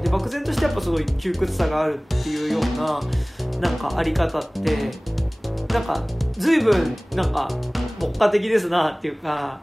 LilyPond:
<<
  \new Staff \with { instrumentName = "Analog synth bass" } { \clef bass \time 4/4 \key g \lydian \tempo 4 = 117 a,,8 r16 a,,16 fis,,8 g,,8 fis,,16 r16 e,,16 fis,,16 r4 | b,,16 r8 a,16 b,8 r16 b,,8 r16 b,,8 b,16 r16 b,,16 gis,,16 | a,,16 r8 g,16 a,8 r16 a,,8 r16 a,,8 a,16 r16 a,,16 bes,,16 | b,,16 r8 a,16 b,8 r16 b,,8 r16 b,,8 b,16 r16 b,,16 gis,,16 | }
  \new DrumStaff \with { instrumentName = "Drums" } \drummode { \time 4/4 <hh bd>16 hh16 hh16 hh16 <hc hh bd sn>16 hh16 hh16 hh16 <hh bd>16 hh16 hh16 hh16 <bd sn>4 | <cymc hh bd>16 hh16 hh16 hh16 <hc hh bd sn>16 hh16 hh16 hh16 <hh bd>16 hh16 hh16 hh16 <hc hh bd sn>16 hh16 hh16 hh16 | <hh bd>16 hh16 hh16 hh16 <hc hh bd sn>16 hh16 hh16 hh16 <hh bd>16 hh16 hh16 hh16 <hc hh bd sn>16 hh16 hh16 hh16 | <hh bd>16 hh16 hh16 hh16 <hc hh bd sn>16 hh16 hh16 hh16 <hh bd>16 hh16 hh16 hh16 <hc hh bd sn>16 hh16 hh16 hh16 | }
>>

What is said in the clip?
で漠然としてやっぱすごい窮屈さがあるっていうようななんかあり方ってなんか随分なんか牧歌的ですなっていうか。